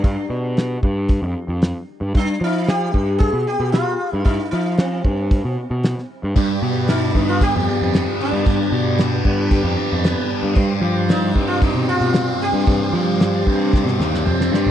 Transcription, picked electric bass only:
\new Staff \with { instrumentName = "Picked electric bass" } { \clef bass \time 4/4 \tempo 4 = 114 g,16 r16 b,4 g,8. f,16 r16 f,8 r8 g,16 | g,16 r16 f4 g,8. b,16 r16 b,8 r8 g,16 | g,16 r16 f4 g,8. b,16 r16 b,8 r8 g,16 | g,16 r16 b,4 g,8. f,16 r16 f,8 r8 g,16 |
g,16 r16 b,4 g,8. f,16 r16 f,8 r8 g,16 | g,16 r16 f4 g,8. b,16 r16 b,8 r8 g,16 | g,16 r16 f4 g,8. b,16 ees,8 f,8 g,8 | }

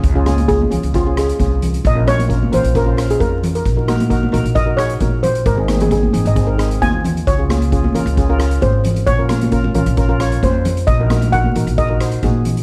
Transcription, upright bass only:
\new Staff \with { instrumentName = "Upright bass" } { \clef bass \time 4/4 \key des \major \tempo 4 = 133 des,4. des,16 des,4~ des,16 c,4 | bes,,4. bes,,16 bes,,4~ bes,,16 f,4 | bes,,4. bes,,16 bes,,4~ bes,,16 bes,,4 | aes,,4. aes,,16 aes,,4~ aes,,16 ees,4 |
des,4. des,16 des,4~ des,16 aes,,4 | bes,,4. bes,,16 bes,,4~ bes,,16 f,4 | bes,,4. bes,,16 bes,,4~ bes,,16 bes,,4 | }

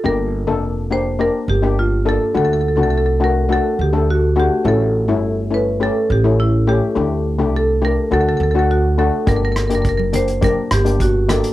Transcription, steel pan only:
\new Staff \with { instrumentName = "Steel pan" } { \time 4/4 \key g \minor \tempo 4 = 104 <bes d' g'>8 r16 <bes d' a'>8 r16 <bes d' g'>16 r16 <bes d' g'>8 r16 <bes d' g'>8 r16 <bes d' a'>16 r16 | <a d' fis'>8 r16 <a d' fis'>8 r16 <a d' fis'>16 r16 <a d' fis'>8 r16 <a d' a'>8 r16 <a d' fis'>16 r16 | <a cis' e'>8 r16 <a cis' e'>8 r16 <a cis' e'>16 r16 <a cis' g'>8 r16 <a cis' e'>8 r16 <a cis' g'>16 r16 | <a d' g'>8 r16 <a d' g'>8 r16 <a d' g'>16 r16 <a d' fis'>8 r16 <a d' fis'>8 r16 <a d' fis'>16 r16 |
<bes d' g'>8 r16 <bes d' g'>8 r16 <bes d' g'>16 r16 <bes d' g'>8 r16 <bes d' g'>8 r16 <bes d' g'>16 r16 | }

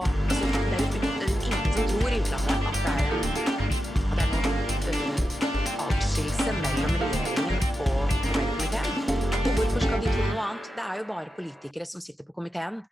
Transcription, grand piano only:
\new Staff \with { instrumentName = "Grand piano" } { \time 4/4 \key g \minor \tempo 4 = 123 r4 <bes f' g' a'>16 r2 r16 <bes f' g' a'>16 r16 | r2 r16 <bes f' g' a'>16 r16 <bes f' g' a'>16 r4 | r4 <bes f' g' a'>16 r2 r8. | r2 r16 <bes f' g' a'>16 r16 <bes f' g' a'>16 r4 |
r4 <bes f' g' a'>16 r4 r16 <bes f' g' a'>4 <bes f' g' a'>16 r16 | <bes f' g' a'>16 r16 <bes f' g' a'>8 r2. | }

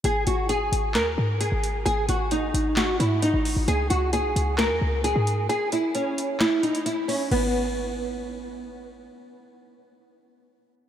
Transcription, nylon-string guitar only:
\new Staff \with { instrumentName = "Nylon-string guitar" } { \time 4/4 \key gis \minor \tempo 4 = 132 gis'8 fis'8 gis'4 ais'4 gis'4 | gis'8 fis'8 dis'4 fis'8 e'8 dis'4 | gis'8 fis'8 gis'4 ais'4 gis'4 | gis'8 e'8 cis'4 e'8 dis'8 e'8 cis'8 |
b2. r4 | r1 | }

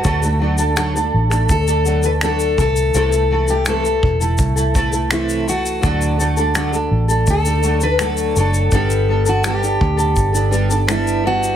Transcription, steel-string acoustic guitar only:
\new Staff \with { instrumentName = "Steel-string acoustic guitar" } { \time 4/4 \key d \mixolydian \tempo 4 = 83 fis'2 a'8. b'16 a'8 a'8 | a'8. g'16 a'2 e'8 fis'8~ | fis'2 a'8. b'16 a'8 a'8 | a'8. fis'16 g'2 e'8 fis'8 | }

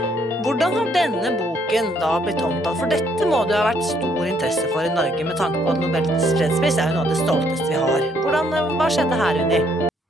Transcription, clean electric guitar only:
\new Staff \with { instrumentName = "Clean electric guitar" } { \time 3/4 \key f \major \tempo 4 = 109 a''16 bes'16 f''16 a''16 c''16 a''16 c''16 a''16 d''16 a'16 a''16 c''16 | a''16 c''16 f''16 a''16 d''16 a''16 d''16 a''16 e''16 a'16 a''16 d''16 | a''16 c''16 f''16 a''16 d''16 a''16 d''16 a''16 e''16 a'16 a''16 d''16 | g''16 bes'16 e''16 g''16 c''16 g''16 c''16 g''16 d''16 g'16 g''16 c''16 |
g''16 bes'16 e''16 g''16 c''16 g''16 c''16 g''16 d''16 g'16 g''16 c''16 | a''16 c''16 f''16 a''16 d''16 a''16 d''16 a''16 e''16 a'16 a''16 d''16 | }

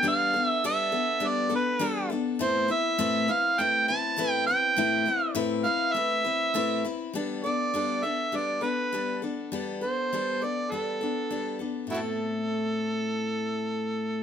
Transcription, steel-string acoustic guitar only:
\new Staff \with { instrumentName = "Steel-string acoustic guitar" } { \time 4/4 \key g \mixolydian \tempo 4 = 101 <g b d' a'>8 <b d' a'>8 <g b d' a'>8 <b d' a'>8 <g b d' a'>8 <b d' a'>8 <g b d' a'>8 <b d' a'>8 | <a, a c' e' b'>8 <c' e' b'>8 <a, a c' e' b'>8 <c' e' b'>8 <a c' e' b'>8 <c' e' b'>8 <a, a c' e' b'>8 <c' e' b'>8 | <a, a c' e' b'>8 <c' e' b'>8 <a, a c' e' b'>8 <c' e' b'>8 <a c' e' b'>8 <c' e' b'>8 <a, a c' e' b'>8 <c' e' b'>8 | <g b d' a'>8 <b d' a'>8 <g b d' a'>8 <b d' a'>8 <g b d' a'>8 <b d' a'>8 <g b d' a'>8 <b d' a'>8 |
<g b d' a'>8 <b d' a'>8 <g b d' a'>8 <b d' a'>8 <g b d' a'>8 <b d' a'>8 <g b d' a'>8 <b d' a'>8 | <a, a c' e' a'>1 | }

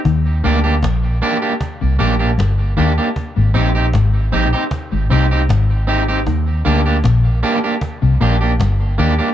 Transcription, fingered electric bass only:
\new Staff \with { instrumentName = "Fingered electric bass" } { \clef bass \time 4/4 \key ees \major \tempo 4 = 77 ees,8 d,8 bes,,8 r8. c,16 bes,,8 g,,8 ees,16 r16 | r16 aes,,16 bes,,8 aes,,8 bes,,16 r8 aes,,16 c,8 aes,,4 | ees,8 d,8 bes,,8 r8. c,16 bes,,8 g,,8 ees,16 r16 | }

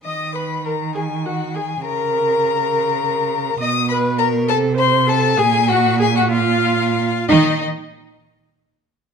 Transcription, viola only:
\new Staff \with { instrumentName = "Viola" } { \time 6/8 \key ees \minor \tempo 4. = 67 ees''8 ces''8 bes'8 aes'8 ges'8 aes'8 | bes'2. | dis''8 b'8 ais'8 a'8 c''8 a'8 | aes'8 ges'8 aes'16 ges'16 f'4. |
ees'8 r2 r8 | }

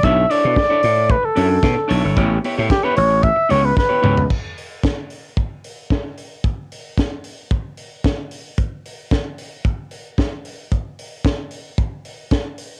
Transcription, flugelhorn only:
\new Staff \with { instrumentName = "Flugelhorn" } { \time 4/4 \key a \mixolydian \tempo 4 = 112 e''8 d''4. b'16 a'4. r16 | r4 g'16 b'16 cis''8 e''8 cis''16 b'16 b'4 | r1 | r1 |
r1 | r1 | }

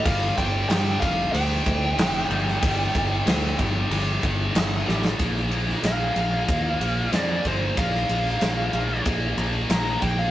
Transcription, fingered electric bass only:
\new Staff \with { instrumentName = "Fingered electric bass" } { \clef bass \time 4/4 \key bes \major \tempo 4 = 93 g,,8 g,,8 g,8 f,,8 d,8 d,8 f,,8 g,,8 | g,,8 g,,8 d,8 g,,8 g,,8 g,,8 g,,8 a,,8 | bes,,4 bes,,8 bes,,8 ees,8 bes,,8 f,8 g,,8 | bes,,8 bes,,8 bes,,8 bes,,8 bes,,8 bes,,8 bes,,8 bes,,8 | }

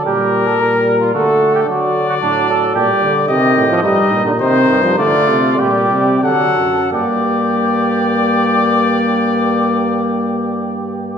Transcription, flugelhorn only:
\new Staff \with { instrumentName = "Flugelhorn" } { \time 3/4 \key g \minor \tempo 4 = 101 g'8. a'16 bes'8. f'16 fis'8. g'16 | fis'8. fis'16 d'8 a'8 g'4 | g'4 ees'4 ees'4 | f'4 g'4 a'4 |
g'2.~ | g'2. | }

